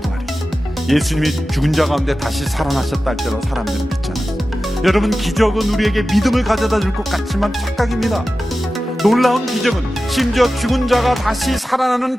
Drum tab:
HH |x-oxx-oxxxoxxxox|x-oxx-oxx-oxx-ox|x-oxx-oxx-oxx-ox|x-oxx-oxx-oxx-ox|
CP |----------------|----------------|----------------|----------------|
SD |----------------|-----r-------r--|-----r----------|-----r-------r--|
T2 |----------------|-oo-o-----------|-oo-o-----------|-oo-o-----------|
CG |--o--------o----|--o--------o----|--o--------o----|--o--------o----|
BD |o---o---o---o---|o---o---o---o---|o---o---o---o---|o---o---o---o---|

HH |xxoxxooxx-oxxxox|x-oxx-oxx-oxx-ox|
CP |----------------|----x-------x---|
SD |-----r-----r----|-----r-----r-r--|
T2 |-oo-o-----------|-oo-o-----------|
CG |--o---o----o----|--o--------o----|
BD |o---o-----------|o---o---o---o---|